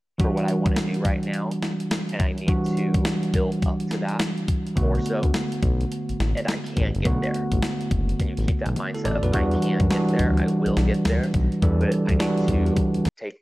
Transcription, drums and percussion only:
0.20 kick loud
0.20 closed hi-hat medium
0.37 closed hi-hat soft
0.48 closed hi-hat medium
0.66 kick medium
0.66 closed hi-hat medium
0.76 snare loud
0.76 closed hi-hat medium
0.94 closed hi-hat medium
1.05 kick medium
1.05 closed hi-hat medium
1.23 closed hi-hat soft
1.34 closed hi-hat medium
1.51 closed hi-hat medium
1.62 snare medium
1.62 closed hi-hat medium
1.80 closed hi-hat medium
1.91 snare loud
1.91 closed hi-hat medium
2.09 closed hi-hat soft
2.20 kick loud
2.20 closed hi-hat medium
2.38 closed hi-hat soft
2.48 kick loud
2.48 closed hi-hat medium
2.66 closed hi-hat soft
2.77 closed hi-hat medium
2.94 kick medium
2.94 closed hi-hat medium
3.05 snare loud
3.05 closed hi-hat medium
3.23 closed hi-hat medium
3.34 kick loud
3.34 closed hi-hat medium
3.52 closed hi-hat soft
3.62 kick medium
3.62 closed hi-hat medium
3.80 closed hi-hat medium
3.91 snare medium
3.91 closed hi-hat medium
4.09 closed hi-hat medium
4.19 snare loud
4.19 closed hi-hat medium
4.38 closed hi-hat soft
4.48 kick loud
4.48 closed hi-hat medium
4.67 closed hi-hat soft
4.77 kick loud
4.77 closed hi-hat medium
4.95 closed hi-hat soft
5.06 closed hi-hat medium
5.23 kick medium
5.23 closed hi-hat medium
5.34 snare loud
5.34 closed hi-hat medium
5.52 closed hi-hat medium
5.63 kick loud
5.63 closed hi-hat medium
5.81 closed hi-hat soft
5.92 closed hi-hat medium
6.09 closed hi-hat medium
6.20 snare medium
6.20 closed hi-hat medium
6.37 closed hi-hat medium
6.48 snare loud
6.48 closed hi-hat medium
6.66 closed hi-hat soft
6.77 kick loud
6.77 closed hi-hat medium
6.95 closed hi-hat soft
7.05 kick loud
7.05 closed hi-hat medium
7.23 closed hi-hat soft
7.34 closed hi-hat medium
7.52 kick medium
7.52 closed hi-hat medium
7.62 snare loud
7.62 closed hi-hat medium
7.81 closed hi-hat medium
7.91 kick medium
7.91 closed hi-hat medium
8.09 closed hi-hat medium
8.20 kick medium
8.20 closed hi-hat medium
8.37 closed hi-hat medium
8.48 kick medium
8.48 closed hi-hat medium
8.66 closed hi-hat medium
8.76 closed hi-hat medium
8.76 high tom medium
8.94 closed hi-hat soft
9.05 closed hi-hat medium
9.05 mid tom medium
9.23 closed hi-hat soft
9.23 floor tom medium
9.33 kick loud
9.33 closed hi-hat medium
9.51 closed hi-hat soft
9.62 closed hi-hat medium
9.80 kick medium
9.80 closed hi-hat medium
9.90 snare loud
9.90 closed hi-hat medium
10.09 closed hi-hat medium
10.19 kick medium
10.19 closed hi-hat medium
10.37 closed hi-hat soft
10.48 closed hi-hat medium
10.66 closed hi-hat medium
10.77 snare medium
10.77 closed hi-hat medium
10.94 closed hi-hat medium
11.05 snare loud
11.05 closed hi-hat medium
11.24 closed hi-hat soft
11.34 kick loud
11.34 closed hi-hat medium
11.52 closed hi-hat soft
11.62 kick loud
11.62 closed hi-hat medium
11.81 closed hi-hat soft
11.92 closed hi-hat medium
12.09 kick medium
12.09 closed hi-hat medium
12.20 snare loud
12.20 closed hi-hat medium
12.38 closed hi-hat medium
12.48 kick medium
12.48 closed hi-hat medium
12.66 closed hi-hat soft
12.77 kick medium
12.77 closed hi-hat medium
12.94 closed hi-hat medium
13.05 snare medium
13.05 closed hi-hat medium

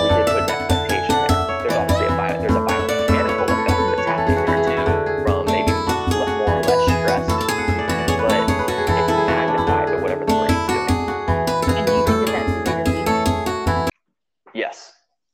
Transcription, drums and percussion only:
0.00 djembe tone medium
0.10 djembe slap soft
0.10 djembe bass medium
0.30 djembe slap medium
0.40 djembe slap soft
0.40 djembe tone medium
0.60 djembe slap medium
0.69 djembe tone medium
0.69 djembe bass medium
0.89 djembe slap medium
0.99 djembe slap soft
1.09 djembe tone medium
1.20 djembe slap soft
1.29 djembe slap medium
1.29 djembe bass medium
1.39 djembe tone medium
1.60 djembe slap medium
1.79 djembe tone medium
1.89 djembe slap soft
1.89 djembe bass medium
1.99 djembe slap medium
2.09 djembe tone medium
2.19 djembe slap soft
2.29 djembe slap medium
2.39 djembe tone medium
2.49 djembe bass medium
2.68 djembe slap medium
2.78 djembe slap soft
2.78 djembe tone medium
2.99 djembe slap medium
3.09 djembe tone medium
3.09 djembe bass medium
3.29 djembe slap medium
3.49 djembe tone medium
3.68 djembe slap medium
3.68 djembe bass medium
3.79 djembe tone medium
3.98 djembe slap soft
4.08 djembe slap soft
4.18 djembe tone soft
4.28 djembe bass medium
4.38 djembe slap medium
4.48 djembe tone medium
4.68 djembe slap medium
4.78 djembe tone medium
4.87 djembe slap soft
4.87 djembe bass medium
5.18 djembe tone soft
5.27 djembe slap medium
5.27 djembe bass medium
5.47 djembe tone medium
5.67 djembe bass medium
5.77 djembe slap soft
5.87 djembe tone medium
5.97 djembe slap soft
6.07 djembe bass medium
6.18 djembe tone medium
6.28 djembe slap medium
6.47 djembe slap soft
6.47 djembe bass medium
6.57 djembe tone soft
6.67 djembe slap medium
6.87 djembe tone medium
6.87 djembe bass medium
7.08 djembe slap soft
7.17 djembe slap medium
7.17 djembe tone soft
7.28 djembe slap soft
7.28 djembe bass medium
7.58 djembe tone soft
7.68 djembe slap medium
7.68 djembe bass medium
7.88 djembe tone medium
8.08 djembe bass medium
8.18 djembe slap soft
8.27 djembe tone medium
8.38 djembe slap soft
8.48 djembe bass medium
8.58 djembe tone medium
8.68 djembe slap medium
8.88 djembe slap soft
8.88 djembe bass medium
9.08 djembe slap medium
9.28 djembe tone medium
9.48 djembe slap soft
9.58 djembe slap soft
9.58 djembe tone medium
9.68 djembe slap soft
9.68 djembe bass medium
9.98 djembe tone soft
10.08 djembe slap medium
10.28 djembe tone medium
10.49 djembe bass medium
10.58 djembe slap soft
10.69 djembe tone medium
10.79 djembe slap soft
10.89 djembe bass medium
10.99 djembe tone medium
11.08 djembe slap medium
11.28 djembe slap soft
11.28 djembe bass medium
11.47 djembe slap medium
11.67 djembe tone medium
11.67 djembe bass medium
11.87 djembe slap soft
11.97 djembe slap soft
11.97 djembe tone medium
12.07 djembe slap soft
12.07 djembe bass medium
12.17 djembe slap soft
12.37 djembe slap soft
12.37 djembe tone soft
12.47 djembe bass medium
12.57 djembe slap soft
12.66 djembe slap soft
12.66 djembe tone medium
12.76 djembe slap soft
12.87 djembe bass medium
12.96 djembe slap medium
13.07 djembe tone medium
13.27 djembe bass medium
13.37 djembe tone soft
13.46 djembe slap medium
13.66 djembe slap soft
13.66 djembe bass medium
13.76 djembe tone soft
13.87 djembe slap medium

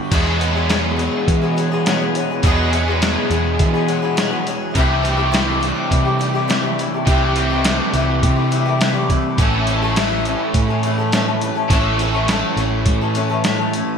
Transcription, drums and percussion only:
0.12 kick loud
0.12 closed hi-hat medium
0.12 crash medium
0.41 closed hi-hat medium
0.69 snare loud
0.69 closed hi-hat medium
0.99 closed hi-hat medium
1.28 kick medium
1.28 closed hi-hat medium
1.58 closed hi-hat medium
1.86 snare loud
1.86 closed hi-hat medium
2.15 closed hi-hat medium
2.43 kick medium
2.43 closed hi-hat medium
2.73 closed hi-hat medium
3.02 snare loud
3.02 closed hi-hat medium
3.31 closed hi-hat medium
3.59 kick medium
3.59 closed hi-hat medium
3.88 closed hi-hat medium
4.17 snare loud
4.17 closed hi-hat medium
4.47 closed hi-hat medium
4.75 kick medium
4.75 closed hi-hat medium
5.05 closed hi-hat medium
5.34 snare loud
5.34 closed hi-hat medium
5.63 closed hi-hat medium
5.91 kick medium
5.91 closed hi-hat medium
6.21 closed hi-hat medium
6.50 snare loud
6.50 closed hi-hat medium
6.79 closed hi-hat medium
7.07 kick medium
7.07 closed hi-hat medium
7.36 closed hi-hat medium
7.64 snare loud
7.64 closed hi-hat medium
7.94 closed hi-hat medium
8.23 kick medium
8.23 closed hi-hat medium
8.52 closed hi-hat medium
8.81 snare loud
8.81 closed hi-hat medium
9.10 kick medium
9.10 closed hi-hat medium
9.38 kick loud
9.38 closed hi-hat medium
9.67 closed hi-hat medium
9.96 snare loud
9.96 closed hi-hat medium
10.25 closed hi-hat medium
10.54 kick medium
10.54 closed hi-hat medium
10.83 closed hi-hat soft
11.12 snare loud
11.12 closed hi-hat medium
11.41 closed hi-hat medium
11.70 kick loud
11.70 closed hi-hat medium
11.99 closed hi-hat medium
12.28 snare loud
12.28 closed hi-hat medium
12.57 closed hi-hat medium
12.86 kick medium
12.86 closed hi-hat medium
13.15 closed hi-hat medium
13.44 snare loud
13.44 closed hi-hat medium
13.73 closed hi-hat medium

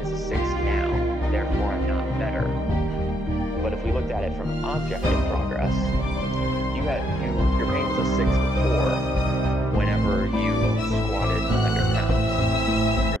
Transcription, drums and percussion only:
0.34 taiko medium
0.92 taiko mid medium
1.51 taiko medium
2.40 taiko mid soft
2.69 taiko medium
3.28 taiko mid soft
3.86 taiko medium
4.75 taiko mid soft
5.04 taiko medium
5.34 taiko low-mid soft
5.93 taiko medium
6.81 taiko medium
7.10 taiko low-mid medium
7.39 taiko medium
7.69 taiko low-mid soft
8.27 taiko medium
9.15 taiko medium
9.45 taiko low-mid medium
9.74 taiko loud
10.03 taiko low-mid medium
10.62 taiko medium
11.51 taiko medium
11.80 taiko low-mid medium
12.09 taiko loud
12.38 taiko low-mid medium
12.97 taiko medium

